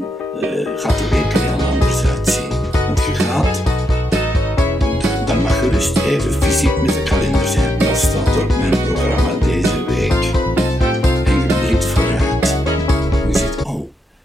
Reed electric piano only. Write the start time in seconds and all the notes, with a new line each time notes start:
Already playing: D#4 G4 A#4 C#5 D#5 A#5
0.20 D#4 G4 A#4 D#5
0.42 D#4 G4 A#4 C#5
0.66 D#4 G4 A#4 D#5
0.89 D#4 F#4 G#4 B4 D#5
1.12 D#4 F#4 G#4 B4 D#5
1.34 D#4 F#4 G#4 B4 D#5
1.58 D#4 F#4 G#4 B4 D#5
1.81 D#4 F#4 G#4 B4 D#5
2.05 D#4 F#4 G#4 B4 D#5
2.27 D#4 F#4 G#4 B4 D#5
2.50 D#4 F#4 G#4 B4 D#5
2.74 D#4 F#4 A4 B4 D#5
2.97 D#4 F#4 A4 B4 D#5
3.20 D#4 F#4 A4 B4 D#5
3.43 D#4 F#4 A4 B4 D#5
3.66 D#4 F#4 A4 B4 D#5
3.89 D#4 F#4 A4 B4 D#5
4.12 D#4 F#4 A4 B4 D#5
4.35 D#4 F#4 A4 B4 C#5
4.57 C#4 E4 G#4 B4 C#5
4.81 C#4 E4 G#4 B4 C#5
5.04 C#4 E4 G#4 B4 C#5
5.27 C#4 E4 G#4 B4 C#5
5.50 C#4 E4 G#4 B4 C#5
5.73 C#4 E4 G#4 B4 C#5
5.96 C#4 E4 G#4 B4 C#5
6.19 C#4 E4 G#4 B4 C#5
6.42 C#4 D#4 G4 A#4 C#5
6.65 C#4 D#4 G4 A#4 C#5
6.88 C#4 D#4 G4 A#4 C#5
7.11 C#4 D#4 G4 A#4 C#5
7.34 C#4 D#4 G4 A#4 C#5
7.57 C#4 D#4 G4 A#4 C#5
7.80 C#4 D#4 G4 A#4 C#5
8.03 C#4 D#4 G4 A#4 D#5
8.26 B3 D#4 F#4 G#4 B4
8.50 B3 D#4 F#4 G#4 B4
8.72 B3 D#4 F#4 G#4 B4
8.94 B3 D#4 F#4 G#4 C#5
9.17 B3 D#4 F#4 G#4 B4
9.41 B3 D#4 F#4 G#4 A#4
9.64 B3 D#4 F#4 G#4 B4
9.87 B3 D#4 F#4 G#4 B4
10.10 C4 D#4 F4 A4 C5
10.34 C4 D#4 F4 A4 C5
10.56 C4 D#4 F4 A4 C5
10.80 C4 D#4 F4 A4 C5
11.03 C4 D#4 F4 A4 C5
11.26 C4 D#4 F4 A4 C5
11.50 C4 D#4 F4 A4 C5
11.73 C4 D#4 F4 A4 C5
11.96 C#4 E4 G#4 A#4 C#5
12.20 C#4 E4 G#4 A#4 C#5
12.43 C#4 E4 G#4 A#4 D#5
12.66 C#4 E4 G#4 A#4 D#5
12.88 C#4 E4 G#4 A#4 C#5
13.12 C#4 E4 G#4 A#4 C#5
13.35 C#4 E4 G#4 A#4 C#5
13.57 C#4 E4 G#4 A#4 C#5